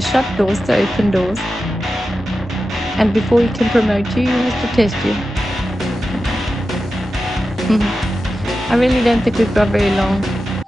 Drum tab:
HH |--------|--------|--------|o-o-o-o-|
SD |--------|--------|--------|--o---o-|
BD |--------|--------|--------|oo-ooo--|

HH |o-o-o-o-|o-o-o-o-|
SD |--o---oo|--o---o-|
BD |oo-ooo--|oo-ooo--|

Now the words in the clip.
shut doors to open doors. And before he can promote you, he has to test you. Yeah. I really don't think we've got very long.